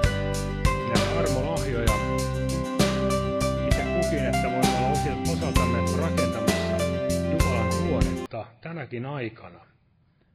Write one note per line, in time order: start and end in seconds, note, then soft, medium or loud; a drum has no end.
0.00 0.77 G1 medium
0.00 0.34 G2 medium
0.00 1.26 G2 medium
0.00 0.63 D3 medium
0.00 0.34 D3 medium
0.00 0.31 G3 medium
0.00 0.32 B3 medium
0.00 0.33 D4 medium
0.00 0.65 G4 medium
0.00 kick loud
0.00 closed hi-hat medium
0.04 1.58 D4 medium
0.04 0.34 G4 medium
0.04 0.68 B4 medium
0.32 0.49 G3 soft
0.32 0.49 B3 medium
0.32 0.48 D4 medium
0.32 0.47 G4 medium
0.32 closed hi-hat medium
0.48 0.81 G3 soft
0.48 0.81 B3 soft
0.48 0.79 D4 soft
0.48 0.78 G4 medium
0.64 2.49 D3 medium
0.64 2.51 G4 medium
0.64 0.94 C5 medium
0.64 kick medium
0.64 closed hi-hat medium
0.79 0.95 G3 soft
0.79 0.95 B3 soft
0.79 0.95 D4 soft
0.79 0.95 G4 soft
0.95 1.44 G1 medium
0.95 1.26 G2 medium
0.95 1.26 D3 medium
0.95 1.25 G3 medium
0.95 1.84 B3 medium
0.95 1.25 B3 medium
0.95 1.26 D4 medium
0.95 1.27 G4 medium
0.95 1.62 D5 medium
0.95 snare loud
0.95 closed hi-hat medium
1.26 1.85 G2 medium
1.26 1.42 G3 medium
1.26 1.42 B3 medium
1.26 1.42 D4 medium
1.26 1.41 G4 medium
1.26 closed hi-hat medium
1.42 1.74 G3 soft
1.42 1.73 B3 soft
1.42 1.72 D4 soft
1.42 1.71 G4 soft
1.56 1.81 G1 medium
1.56 1.88 D4 medium
1.56 closed hi-hat medium
1.73 1.88 G3 soft
1.73 1.88 B3 soft
1.73 1.88 D4 soft
1.73 1.88 G4 soft
1.87 2.60 C2 medium
1.87 2.18 C3 medium
1.87 2.49 C3 medium
1.87 2.19 E3 medium
1.87 2.17 G3 medium
1.87 2.18 C4 medium
1.87 3.41 D4 medium
1.87 2.19 D4 medium
1.87 2.19 G4 medium
1.87 2.80 C5 medium
1.87 kick loud
1.87 closed hi-hat medium
1.87 shaker medium
2.18 2.34 G3 soft
2.18 2.82 G3 soft
2.18 2.34 C4 medium
2.18 2.34 D4 medium
2.18 2.33 G4 medium
2.18 closed hi-hat medium
2.34 2.66 G3 soft
2.34 2.65 C4 soft
2.34 2.64 D4 soft
2.34 2.63 G4 soft
2.34 shaker soft
2.49 3.69 E3 medium
2.49 4.34 E4 medium
2.49 closed hi-hat medium
2.64 2.79 G3 soft
2.64 2.80 C4 soft
2.64 2.80 D4 soft
2.64 2.80 G4 medium
2.64 shaker soft
2.79 3.28 C2 medium
2.79 3.10 C3 medium
2.79 3.11 E3 medium
2.79 3.09 G3 medium
2.79 4.04 G3 medium
2.79 3.10 C4 medium
2.79 3.11 D4 medium
2.79 3.11 G4 medium
2.79 3.09 D5 medium
2.79 snare medium
2.79 closed hi-hat medium
2.79 shaker medium
3.10 3.69 G2 medium
3.10 3.26 G3 medium
3.10 3.26 C4 medium
3.10 3.24 D4 medium
3.10 3.23 G4 medium
3.10 3.39 D5 medium
3.10 closed hi-hat medium
3.10 shaker soft
3.25 3.57 G3 soft
3.25 3.56 C4 soft
3.25 3.55 D4 soft
3.25 3.54 G4 soft
3.40 3.65 C2 medium
3.40 3.69 D4 medium
3.40 3.70 D5 medium
3.40 closed hi-hat medium
3.55 3.71 G3 soft
3.55 3.71 C4 soft
3.55 3.72 D4 soft
3.55 3.71 G4 soft
3.71 4.44 C2 medium
3.71 4.02 C3 medium
3.71 4.34 C3 medium
3.71 4.02 E3 medium
3.71 4.00 G3 medium
3.71 4.01 C4 medium
3.71 4.02 D4 medium
3.71 5.25 D4 medium
3.71 4.03 G4 medium
3.71 3.79 E5 medium
3.71 kick loud
3.71 closed hi-hat medium
3.71 shaker medium
3.79 3.85 F5 medium
3.86 4.33 E5 medium
4.02 4.17 G3 medium
4.02 4.66 G3 medium
4.02 4.18 C4 medium
4.02 4.16 D4 medium
4.02 4.15 G4 medium
4.02 closed hi-hat medium
4.16 4.48 G3 soft
4.16 4.48 C4 soft
4.16 4.47 D4 soft
4.16 4.45 G4 soft
4.16 shaker soft
4.33 5.53 E3 medium
4.33 4.63 F5 medium
4.33 closed hi-hat medium
4.46 4.61 G3 soft
4.46 4.62 C4 soft
4.46 4.62 D4 soft
4.46 4.62 G4 soft
4.62 5.12 C2 medium
4.62 4.93 C3 medium
4.62 4.94 E3 medium
4.62 4.91 G3 medium
4.62 4.92 C4 medium
4.62 4.94 D4 medium
4.62 4.94 G4 medium
4.62 5.28 G5 medium
4.62 snare medium
4.62 closed hi-hat medium
4.62 shaker medium
4.67 5.87 G3 medium
4.93 5.52 G2 medium
4.93 5.09 G3 medium
4.93 5.09 C4 medium
4.93 5.09 D4 medium
4.93 5.08 G4 medium
4.93 closed hi-hat medium
4.93 shaker soft
5.09 5.41 G3 soft
5.09 5.40 C4 soft
5.09 5.39 D4 soft
5.09 5.38 G4 soft
5.25 5.49 E2 medium
5.25 5.41 B3 medium
5.25 closed hi-hat medium
5.39 5.55 G3 soft
5.39 5.54 C4 soft
5.39 5.56 D4 soft
5.39 5.55 G4 medium
5.55 7.39 F2 medium
5.55 6.29 F2 loud
5.55 5.86 F3 medium
5.55 5.84 A3 medium
5.55 5.85 C4 medium
5.55 7.09 C4 medium
5.55 5.86 F4 medium
5.55 5.87 G4 medium
5.55 6.17 C5 medium
5.55 kick medium
5.55 closed hi-hat medium
5.55 shaker medium
5.85 6.49 G3 medium
5.85 6.01 A3 medium
5.85 6.02 C4 medium
5.85 6.01 F4 medium
5.85 5.99 G4 medium
5.85 closed hi-hat medium
6.00 6.33 C4 soft
6.00 6.33 F4 soft
6.00 6.31 G4 soft
6.00 shaker soft
6.17 7.73 F3 medium
6.17 7.42 G4 medium
6.17 6.48 D5 medium
6.17 closed hi-hat medium
6.32 6.47 C4 soft
6.32 6.47 F4 soft
6.32 6.48 G4 soft
6.32 shaker soft
6.47 6.96 F2 medium
6.47 6.78 F3 medium
6.47 7.69 G3 medium
6.47 6.77 A3 medium
6.47 6.78 C4 medium
6.47 6.79 F4 medium
6.47 6.79 G4 medium
6.47 6.77 E5 medium
6.47 snare loud
6.47 closed hi-hat medium
6.47 shaker medium
6.78 7.36 C3 medium
6.78 6.93 A3 medium
6.78 6.94 C4 medium
6.78 6.93 F4 medium
6.78 6.92 G4 medium
6.78 7.36 D5 medium
6.78 closed hi-hat medium
6.78 shaker soft
6.93 7.25 C4 soft
6.93 7.23 F4 soft
6.93 7.22 G4 soft
7.09 7.33 F2 medium
7.09 7.40 C4 medium
7.09 closed hi-hat medium
7.23 7.38 C4 soft
7.23 7.39 F4 soft
7.23 7.39 G4 soft
7.38 8.26 F2 medium
7.38 8.13 F2 medium
7.38 7.70 F3 medium
7.38 7.68 A3 medium
7.38 7.69 C4 medium
7.38 7.70 F4 medium
7.38 7.71 G4 medium
7.38 8.26 C5 medium
7.38 kick loud
7.38 closed hi-hat medium
7.38 shaker medium
7.55 shaker soft
7.69 8.26 G3 medium
7.69 7.85 A3 medium
7.69 7.86 C4 medium
7.69 7.85 F4 medium
7.69 7.83 G4 medium
7.69 closed hi-hat medium
7.84 8.17 C4 soft
7.84 8.16 F4 soft
7.84 8.15 G4 soft
8.00 8.26 F3 medium
8.00 8.26 G4 medium
8.00 kick medium
8.00 closed hi-hat medium
8.00 shaker soft
8.16 8.26 C4 soft
8.16 8.26 F4 soft
8.16 8.26 G4 medium
8.16 shaker soft